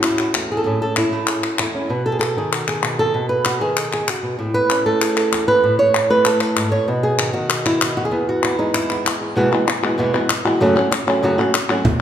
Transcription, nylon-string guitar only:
0.00 0.34 A2 medium
0.00 0.64 A3 medium
0.00 0.64 C#4 soft
0.00 0.50 E4 medium
0.00 0.18 F#4 medium
0.19 0.50 F#4 medium
0.35 0.66 E2 soft
0.52 0.63 G#4 medium
0.57 0.81 A4 medium
0.64 1.59 A2 medium
0.64 1.73 C#4 soft
0.64 1.13 G#4 medium
0.82 0.97 A4 medium
0.98 1.44 E4 medium
1.12 1.88 A3 medium
1.12 1.28 F#4 medium
1.28 1.43 G#4 medium
1.43 1.90 F#4 medium
1.59 1.89 E2 soft
1.59 1.90 E4 medium
1.75 1.88 C#4 soft
1.90 2.36 B2 medium
1.90 2.05 B4 soft
2.06 2.18 A4 medium
2.12 2.36 G#4 medium
2.19 2.67 A4 medium
2.37 3.13 D#3 medium
2.37 2.53 G#4 medium
2.53 2.68 F#4 medium
2.68 3.30 G#4 medium
2.83 3.12 B2 medium
2.99 3.29 A4 medium
3.14 3.61 B2 medium
3.29 3.77 B4 medium
3.46 3.61 F#4 medium
3.61 4.07 D#3 medium
3.61 3.92 G#4 medium
3.77 4.23 A4 medium
3.94 4.09 G#4 medium
4.07 4.22 C#3 medium
4.07 4.39 F#4 medium
4.23 4.38 B2 medium
4.39 5.32 A2 medium
4.39 5.01 E4 soft
4.54 4.85 B4 loud
4.71 5.62 C#4 soft
4.86 5.62 A3 medium
4.86 5.16 A4 medium
5.01 5.48 G#4 medium
5.17 5.48 A4 medium
5.32 5.63 E2 medium
5.48 5.78 B4 loud
5.64 6.71 A2 medium
5.79 6.10 C#5 loud
6.10 6.86 A3 medium
6.10 6.39 B4 loud
6.26 6.72 A4 medium
6.41 6.71 B4 medium
6.56 6.72 G#2 medium
6.72 6.87 A2 medium
6.72 6.87 C#5 loud
6.88 7.34 B2 medium
6.88 7.65 B4 soft
7.03 7.33 G#4 loud
7.19 7.33 D#3 soft
7.33 8.10 D#3 medium
7.33 7.96 F#4 loud
7.66 7.97 E4 medium
7.81 8.10 B2 medium
7.97 8.04 F#4 medium
8.05 8.28 G#4 medium
8.11 9.04 E2 medium
8.11 8.89 B3 medium
8.29 8.58 F#4 medium
8.44 8.73 E4 medium
8.58 9.34 G#3 medium
8.58 9.05 D#4 medium
8.74 9.21 E4 medium
8.90 9.35 B3 soft
9.05 9.34 E2 medium
9.21 9.35 G#4 soft
9.36 9.51 E2 medium
9.36 9.51 B2 medium
9.36 9.51 E3 medium
9.36 9.52 G#3 medium
9.36 9.51 B3 medium
9.36 9.50 F#4 medium
9.51 9.67 E3 soft
9.51 9.67 G#3 soft
9.51 9.67 B3 medium
9.51 9.67 F#4 soft
9.67 muted nylon-string guitar stroke medium
9.83 9.97 E3 soft
9.83 9.98 G#3 medium
9.83 9.98 B3 medium
9.83 9.98 F#4 medium
9.98 10.13 E2 medium
9.98 10.13 B2 medium
9.98 10.13 E3 medium
9.98 10.14 G#3 medium
9.98 10.13 B3 medium
9.98 10.12 F#4 medium
10.14 10.29 E3 soft
10.14 10.30 G#3 soft
10.14 10.29 B3 medium
10.14 10.29 F#4 medium
10.30 muted nylon-string guitar stroke medium
10.45 10.61 E3 soft
10.45 10.61 G#3 medium
10.45 10.60 B3 medium
10.45 10.60 F#4 medium
10.60 10.75 F#2 medium
10.60 10.76 C#3 medium
10.60 10.76 F#3 medium
10.60 10.76 A3 medium
10.60 10.75 C#4 medium
10.60 10.74 F#4 medium
10.76 10.90 F#3 soft
10.76 10.91 A3 soft
10.76 10.91 C#4 soft
10.76 10.91 F#4 medium
10.91 muted nylon-string guitar stroke medium
11.07 11.22 F#3 medium
11.07 11.23 A3 soft
11.07 11.22 C#4 medium
11.07 11.22 F#4 medium
11.23 11.38 F#2 medium
11.23 11.38 C#3 medium
11.23 11.38 F#3 medium
11.23 11.38 A3 medium
11.23 11.38 C#4 medium
11.23 11.37 F#4 medium
11.38 11.53 F#3 soft
11.38 11.53 A3 medium
11.38 11.53 C#4 medium
11.38 11.53 F#4 medium
11.54 muted nylon-string guitar stroke medium
11.69 11.85 F#3 medium
11.69 11.85 A3 medium
11.69 11.85 C#4 medium
11.69 11.84 F#4 medium
11.85 muted nylon-string guitar stroke medium

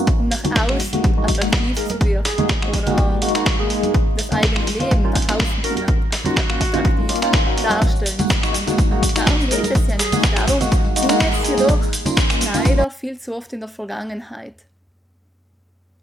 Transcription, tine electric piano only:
0.45 0.56 G#3 medium
0.45 0.56 A#3 medium
0.45 0.56 D#4 medium
0.45 0.56 F#4 medium
0.68 0.80 G#3 medium
0.68 0.80 A#3 medium
0.68 0.80 D#4 medium
0.68 0.80 F#4 medium
0.93 1.14 G#3 medium
0.93 1.14 A#3 medium
0.93 1.14 D#4 medium
0.93 1.15 F#4 medium
1.17 1.29 G#3 medium
1.17 1.29 A#3 medium
1.17 1.29 D#4 medium
1.17 1.29 F#4 loud
1.42 1.61 G#3 medium
1.42 1.61 A#3 medium
1.42 1.61 D#4 medium
1.42 1.61 F#4 medium
1.76 1.90 G#3 medium
1.76 1.90 A#3 medium
1.76 1.90 D#4 medium
1.76 1.90 G#4 medium
2.38 2.49 G#3 medium
2.38 2.50 A#3 medium
2.38 2.50 D#4 medium
2.38 2.50 F#4 medium
2.62 2.74 G#3 medium
2.62 2.74 A#3 medium
2.62 2.74 D#4 medium
2.62 2.74 F#4 loud
2.86 3.19 G#3 medium
2.86 3.19 A#3 medium
2.86 3.20 D#4 medium
2.86 3.20 F#4 loud
3.22 3.32 G#3 medium
3.22 3.32 A#3 medium
3.22 3.32 D#4 medium
3.22 3.32 F#4 medium
3.35 3.54 G#3 medium
3.35 3.54 A#3 medium
3.35 3.54 D#4 medium
3.35 3.54 F#4 loud
3.59 3.93 G#3 medium
3.59 3.93 A#3 medium
3.59 3.93 D#4 medium
3.59 3.94 G#4 loud
4.31 4.43 A#3 medium
4.31 4.43 C#4 medium
4.31 4.43 D#4 medium
4.31 4.43 F4 medium
4.56 4.67 A#3 medium
4.56 4.67 C#4 medium
4.56 4.67 D#4 medium
4.56 4.68 F4 loud
4.80 5.01 A#3 medium
4.80 5.01 C#4 medium
4.80 5.01 D#4 medium
4.80 5.02 F4 medium
5.04 5.16 A#3 loud
5.04 5.16 C#4 medium
5.04 5.16 D#4 medium
5.04 5.16 F4 loud
5.28 5.48 A#3 medium
5.28 5.48 C#4 medium
5.28 5.48 D#4 medium
5.28 5.48 F4 medium
5.63 5.77 A#3 medium
5.63 5.77 C#4 medium
5.63 5.77 D#4 medium
5.63 5.77 F#4 medium
6.25 6.37 A#3 medium
6.25 6.37 C#4 medium
6.25 6.37 D#4 medium
6.25 6.37 F4 medium
6.49 6.61 A#3 medium
6.49 6.61 C#4 medium
6.49 6.61 D#4 medium
6.49 6.61 F4 loud
6.73 7.06 A#3 medium
6.73 7.06 C#4 medium
6.73 7.06 D#4 medium
6.73 7.07 F4 loud
7.08 7.19 A#3 medium
7.08 7.19 C#4 medium
7.08 7.19 D#4 medium
7.08 7.19 F4 loud
7.22 7.41 A#3 medium
7.22 7.41 C#4 medium
7.22 7.42 D#4 medium
7.22 7.42 F4 loud
7.46 7.80 A#3 loud
7.46 7.80 C#4 medium
7.46 7.81 D#4 medium
7.46 7.81 F#4 loud
8.19 8.30 G#3 medium
8.19 8.30 A#3 medium
8.19 8.30 D#4 medium
8.19 8.31 F#4 medium
8.43 8.54 G#3 loud
8.43 8.54 A#3 medium
8.43 8.54 D#4 medium
8.43 8.55 F#4 loud
8.67 8.88 G#3 medium
8.67 8.88 A#3 medium
8.67 8.88 D#4 medium
8.67 8.89 F#4 medium
8.91 9.03 G#3 medium
8.91 9.03 A#3 medium
8.91 9.03 D#4 medium
8.91 9.03 F#4 loud
9.15 9.35 G#3 medium
9.15 9.35 A#3 medium
9.15 9.35 D#4 medium
9.15 9.35 F#4 medium
9.51 9.64 G#3 medium
9.51 9.64 A#3 medium
9.51 9.64 D#4 medium
9.51 9.65 G#4 medium
10.12 10.24 G#3 medium
10.12 10.24 A#3 medium
10.12 10.24 D#4 medium
10.12 10.24 F#4 loud
10.36 10.48 G#3 medium
10.36 10.48 A#3 medium
10.36 10.48 D#4 medium
10.36 10.48 F#4 loud
10.61 10.93 G#3 medium
10.61 10.94 A#3 medium
10.61 10.94 D#4 medium
10.61 10.94 F#4 loud
10.96 11.06 G#3 medium
10.96 11.06 A#3 medium
10.96 11.06 D#4 medium
10.96 11.06 F#4 loud
11.09 11.28 G#3 medium
11.09 11.28 A#3 medium
11.09 11.29 D#4 medium
11.09 11.29 F#4 loud
11.33 11.67 G#3 medium
11.33 11.67 A#3 medium
11.33 11.67 D#4 medium
11.33 11.68 G#4 loud
12.06 12.17 A#3 medium
12.06 12.17 C#4 medium
12.06 12.17 D#4 medium
12.06 12.17 F4 medium
12.30 12.41 A#3 medium
12.30 12.41 C#4 medium
12.30 12.42 D#4 medium
12.30 12.42 F4 loud
12.54 12.75 A#3 medium
12.54 12.75 C#4 medium
12.54 12.76 D#4 medium
12.54 12.76 F4 medium
12.78 12.84 A#3 loud
12.78 12.84 C#4 medium
12.78 12.84 D#4 medium
12.78 12.84 F4 loud

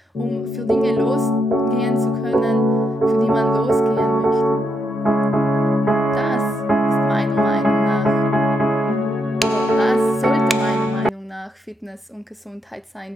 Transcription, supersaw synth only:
0.14 11.09 C#3 medium
0.14 4.47 A3 medium
0.14 4.47 F#4 medium
0.14 11.09 C#5 medium
4.51 8.84 G#3 medium
4.51 8.84 E4 medium
8.87 11.09 A3 medium
8.87 11.09 F#4 medium

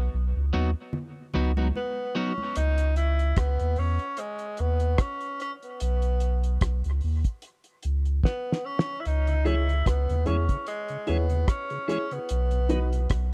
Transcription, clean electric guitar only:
0.53 0.69 F#3 medium
0.53 0.69 B3 medium
0.53 0.70 D#4 medium
0.53 0.70 F#4 loud
1.34 1.50 F#3 medium
1.34 1.51 B3 medium
1.34 1.51 D#4 loud
1.34 1.51 F#4 loud
1.57 1.68 F#3 medium
1.57 1.67 B3 medium
1.57 1.67 D#4 medium
1.57 1.67 F#4 medium
2.15 2.31 F#3 medium
2.15 2.32 B3 medium
2.15 2.32 D#4 medium
2.15 2.32 F#4 medium

